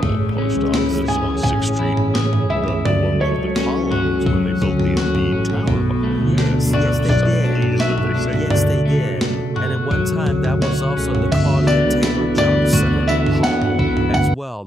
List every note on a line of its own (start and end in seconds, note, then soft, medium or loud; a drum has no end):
0.00 0.53 A1 loud
0.00 5.63 C#3 medium
0.00 2.82 E3 medium
0.00 2.82 A3 medium
0.00 3.20 A3 medium
0.00 1.08 G#4 medium
0.00 2.81 G#4 medium
0.00 2.82 C#5 medium
0.00 kick medium
0.00 floor tom loud
0.38 1.43 C#4 medium
0.56 1.40 C#2 medium
0.73 1.78 E4 medium
0.73 snare medium
1.08 2.13 G#4 medium
1.08 1.42 G#5 medium
1.08 floor tom medium
1.43 2.46 A1 loud
1.43 3.20 C#4 medium
1.43 2.53 G#5 medium
1.43 kick medium
1.43 floor tom medium
1.79 2.48 E4 medium
1.97 floor tom medium
2.14 2.92 G#4 medium
2.14 snare medium
2.33 floor tom medium
2.50 2.83 C#2 medium
2.50 2.92 E4 medium
2.50 2.86 E5 medium
2.68 floor tom medium
2.85 3.35 D2 medium
2.85 5.65 F#3 medium
2.85 5.65 A3 medium
2.85 11.28 F#4 medium
2.85 11.28 A4 medium
2.85 3.22 D5 medium
2.85 floor tom loud
3.20 6.03 A3 medium
3.20 3.87 C#5 medium
3.38 4.58 C#2 medium
3.56 4.60 C#4 medium
3.56 snare medium
3.91 4.96 F#4 medium
3.91 floor tom medium
4.26 7.08 F#3 medium
4.26 kick medium
4.26 floor tom medium
4.61 5.29 D2 medium
4.61 5.31 C#4 medium
4.61 kick medium
4.80 floor tom medium
4.97 6.73 F#4 medium
4.97 snare medium
5.15 floor tom medium
5.32 5.66 A1 loud
5.32 5.74 C#4 medium
5.50 floor tom soft
5.67 6.18 B1 loud
5.67 8.50 B2 medium
5.67 11.29 B2 medium
5.67 8.47 A3 medium
5.67 8.48 B3 medium
5.67 kick loud
5.67 floor tom loud
6.03 8.85 A3 medium
6.21 7.05 D2 medium
6.38 7.44 D4 medium
6.38 snare medium
6.73 7.79 F#4 medium
6.73 7.08 D5 medium
6.73 floor tom medium
7.09 8.16 B1 loud
7.09 9.91 F#3 medium
7.09 7.82 D5 medium
7.09 kick medium
7.09 floor tom medium
7.44 8.14 D4 medium
7.62 floor tom medium
7.79 9.55 F#4 medium
7.79 8.46 E5 medium
7.79 snare loud
7.98 floor tom medium
8.15 8.48 C#2 medium
8.15 10.96 D4 medium
8.33 floor tom medium
8.50 9.00 D2 loud
8.50 11.30 C#3 medium
8.50 11.30 A3 medium
8.50 10.58 D5 medium
8.50 floor tom loud
8.85 11.67 A3 medium
9.03 10.23 C#2 medium
9.21 snare loud
9.56 10.61 F#4 medium
9.56 floor tom medium
9.91 12.06 F#3 medium
9.91 kick medium
9.91 floor tom medium
10.26 10.94 D2 medium
10.26 kick medium
10.44 floor tom medium
10.62 12.06 F#4 medium
10.62 11.35 C#5 medium
10.62 snare loud
10.97 11.30 C#2 medium
10.97 11.39 C#4 medium
11.15 floor tom medium
11.32 11.83 D2 loud
11.32 14.34 E3 medium
11.32 14.34 B3 medium
11.32 14.34 D4 medium
11.32 14.34 F#4 medium
11.32 14.12 A4 medium
11.32 11.68 E5 medium
11.32 kick loud
11.32 floor tom loud
11.32 crash loud
11.32 tambourine medium
11.67 12.36 B3 medium
11.67 12.37 D5 medium
11.67 tambourine medium
11.85 12.36 C#2 medium
12.03 13.07 E4 medium
12.03 snare loud
12.03 tambourine medium
12.38 12.71 D2 loud
12.38 13.42 B3 medium
12.38 13.11 D5 loud
12.38 floor tom medium
12.38 tambourine medium
12.73 13.40 D2 loud
12.73 14.34 F#4 medium
12.73 kick medium
12.73 floor tom medium
12.73 tambourine medium
13.08 13.78 E4 medium
13.08 13.45 E5 medium
13.08 tambourine soft
13.26 floor tom medium
13.43 13.80 E2 medium
13.43 14.34 B3 medium
13.43 14.12 F#5 loud
13.43 snare loud
13.43 tambourine medium
13.62 floor tom medium
13.79 14.13 C#2 loud
13.79 14.34 E4 medium
13.79 kick medium
13.97 floor tom medium
14.14 14.34 D2 loud
14.14 14.34 B4 medium
14.14 14.34 F#5 loud
14.14 kick loud
14.14 floor tom loud
14.14 tambourine medium